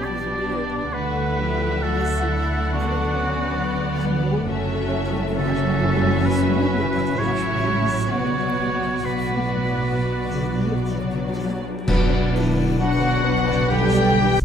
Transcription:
0.00 0.90 B1 soft
0.00 0.90 B2 soft
0.00 0.98 B2 soft
0.00 0.70 G3 soft
0.00 0.48 B3 soft
0.00 0.90 B3 soft
0.00 0.94 D4 medium
0.00 0.94 G4 soft
0.00 0.98 B4 soft
0.00 0.90 D5 soft
0.00 0.95 D5 medium
0.49 0.98 B3 soft
0.71 0.98 G3 soft
0.93 4.44 D2 soft
0.93 2.71 D3 soft
0.93 4.44 D3 soft
0.93 2.72 A3 soft
0.93 1.38 F#4 medium
0.93 1.84 B4 medium
0.93 2.72 E5 soft
0.93 4.45 F#5 soft
1.17 2.05 E4 soft
1.39 1.84 G4 soft
1.39 2.76 A4 soft
1.62 2.27 F#3 soft
1.83 4.52 A3 soft
1.83 2.28 F#4 medium
1.83 2.72 A4 medium
2.06 2.76 E4 soft
2.28 3.37 F#3 soft
2.28 2.72 E4 medium
2.50 4.52 B3 soft
2.71 4.52 D3 medium
2.71 4.45 B3 medium
2.71 3.16 D4 medium
2.71 4.01 F#4 medium
2.71 4.45 D5 medium
3.15 3.60 C#4 medium
3.57 4.47 B3 medium
3.57 4.24 D4 soft
3.82 7.72 F#4 soft
4.04 5.14 F#3 soft
4.26 4.52 D4 soft
4.46 7.14 F#1 medium
4.46 7.14 F#2 medium
4.46 8.15 F#2 medium
4.46 5.34 A3 medium
4.46 5.33 C#4 medium
4.46 5.33 F#4 medium
4.50 5.34 E5 medium
4.71 5.58 E4 medium
4.93 6.71 C#5 medium
5.16 5.80 F#3 soft
5.34 6.02 C#3 medium
5.34 7.16 C#4 medium
5.34 7.14 C#4 medium
5.34 7.14 F#4 medium
5.34 6.27 A4 medium
5.39 7.15 E5 medium
5.60 6.49 E4 medium
5.82 6.25 F#3 medium
6.03 7.18 C#3 soft
6.25 6.94 F#3 medium
6.25 7.20 B4 medium
6.50 7.40 E4 soft
6.95 7.64 F#3 soft
7.16 8.09 A1 medium
7.16 8.09 A2 medium
7.16 7.87 C#3 soft
7.16 8.09 C#4 medium
7.16 8.10 E4 medium
7.16 8.09 F#4 medium
7.16 8.11 C#5 medium
7.16 8.09 E5 medium
7.65 8.81 F#3 soft
7.88 8.15 C#3 soft
8.10 11.67 B1 medium
8.10 8.95 B2 medium
8.10 11.87 B2 medium
8.10 9.04 B3 medium
8.10 11.36 F#4 medium
8.10 9.03 F#4 soft
8.10 9.07 C#5 medium
8.10 9.02 D5 medium
8.34 9.28 D4 soft
8.58 10.46 B4 soft
8.82 9.52 F#3 soft
9.04 9.95 A2 medium
9.04 11.63 B3 soft
9.04 9.75 B3 soft
9.04 11.62 F#4 medium
9.04 10.93 B4 medium
9.04 11.62 D5 medium
9.29 10.21 D4 soft
9.53 9.99 F#3 soft
9.77 10.93 B3 soft
10.00 10.94 B2 medium
10.00 10.69 F#3 soft
10.47 12.33 B4 soft
10.70 11.40 F#3 soft
10.93 11.87 F#3 medium
10.93 11.63 B3 soft
11.17 12.10 D4 soft
11.41 12.79 F#3 soft
11.64 12.56 B3 soft
11.87 14.40 B1 medium
11.87 13.21 B2 medium
11.87 13.70 B2 medium
11.87 12.09 B3 medium
11.87 12.09 D4 medium
11.87 12.30 F#4 medium
11.87 12.09 B4 medium
11.87 concert bass drum medium
11.87 crash medium
12.10 12.31 B3 medium
12.10 12.32 D4 medium
12.10 13.02 D4 soft
12.10 12.34 F#4 medium
12.10 12.34 D5 medium
12.33 12.55 B3 medium
12.33 12.55 D4 medium
12.33 12.57 D4 medium
12.33 12.78 E4 medium
12.33 14.40 B4 medium
12.33 12.57 B4 medium
12.56 12.77 B3 medium
12.56 13.24 B3 soft
12.56 12.77 D4 soft
12.56 12.80 F#4 medium
12.56 12.80 D5 medium
12.79 13.67 F#3 medium
12.79 13.48 F#3 medium
12.79 13.00 B3 medium
12.79 13.00 D4 medium
12.79 13.25 D4 medium
12.79 13.01 D4 medium
12.79 13.72 F#4 medium
12.79 13.01 B4 medium
12.79 13.72 F#5 medium
12.79 13.68 F#5 medium
13.02 13.24 B3 medium
13.02 13.24 D4 medium
13.02 13.25 F#4 medium
13.02 13.25 D5 medium
13.24 14.40 B3 medium
13.24 13.47 B3 medium
13.24 13.48 D4 medium
13.24 13.47 D4 medium
13.24 13.70 B4 medium
13.24 13.48 B4 medium
13.48 13.75 F#3 soft
13.48 13.71 B3 medium
13.48 13.69 D4 medium
13.48 13.72 F#4 medium
13.48 13.72 D5 medium
13.70 14.40 B2 medium
13.70 14.40 G3 medium
13.70 13.93 G3 medium
13.70 13.92 D4 medium
13.70 14.40 G4 medium
13.70 13.93 G4 medium
13.70 14.18 A4 medium
13.70 13.93 B4 medium
13.70 14.40 G5 medium
13.70 14.40 G5 loud
13.94 14.18 B3 medium
13.94 14.18 D4 medium
13.94 14.40 D4 medium
13.94 14.18 G4 medium
13.94 14.18 D5 medium
14.18 14.40 G3 medium
14.18 14.40 D4 medium
14.18 14.40 G4 medium
14.18 14.40 B4 medium

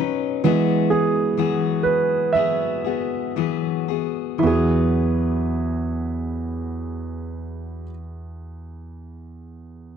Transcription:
0.00 0.43 F#3 soft
0.00 0.45 C#4 soft
0.00 0.44 D#4 soft
0.00 0.44 B4 soft
0.00 0.46 B4 medium
0.44 0.90 E3 medium
0.44 1.82 E3 soft
0.44 0.91 F#3 medium
0.44 1.82 G#3 soft
0.44 0.91 B3 medium
0.44 1.83 B3 soft
0.44 0.90 F#4 medium
0.44 0.89 G#4 medium
0.90 1.37 B3 soft
0.90 1.38 F#4 soft
0.90 1.38 G#4 soft
0.90 1.89 G#4 medium
1.37 2.38 E3 medium
1.37 2.34 F#3 medium
1.37 2.35 B3 medium
1.37 2.36 F#4 medium
1.37 2.36 G#4 medium
1.83 1.94 B4 medium
2.33 2.85 F#3 soft
2.33 2.85 B3 soft
2.33 2.85 F#4 soft
2.33 3.83 E5 medium
2.37 2.83 G#4 medium
2.84 3.36 B3 soft
2.84 3.36 F#4 soft
2.84 3.36 G#4 soft
3.36 3.88 E3 soft
3.36 3.89 F#3 soft
3.36 3.89 B3 soft
3.36 3.89 F#4 soft
3.36 3.87 G#4 medium
3.88 4.43 B3 soft
3.88 4.43 F#4 soft
3.88 4.42 G#4 soft
4.38 7.88 E3 soft
4.38 7.81 E4 soft
4.43 7.85 E2 soft
4.43 7.93 F#3 soft
4.43 7.96 B3 soft
4.43 7.85 F#4 soft
4.43 7.88 G#4 soft
4.50 8.00 F#4 soft
4.50 8.03 G#4 soft

